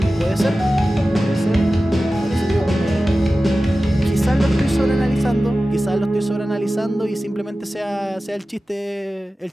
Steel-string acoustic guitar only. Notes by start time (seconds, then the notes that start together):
0.01 A3 C#4 E4 G#4
0.30 C#4 E4 G#4
0.77 A3 C#4 E4 G#4
0.97 A3 C#4 E4 G#4
1.16 A3 C#4 E4 G#4
1.34 A3 C#4 E4 G#4
1.53 E3 G#3 B3 D#4 G#4
1.81 B3 D#4 G#4
2.29 G#3 B3 D#4 G#4
2.48 G#3 B3 D#4 G#4
2.67 G#3 B3 D#4 G#4
2.87 G#3 B3 D#4 G#4
3.06 C#3 E3 C#4 E4 G#4
3.34 C#4 E4 G#4
3.82 E3 C#4 E4 G#4
4.01 E3 C#4 E4 G#4
4.21 E3 C#4 E4 G#4
4.40 E3 C#4 E4 G#4
4.54 C#3
4.60 E3
4.65 C#4
4.69 E4
4.73 G#4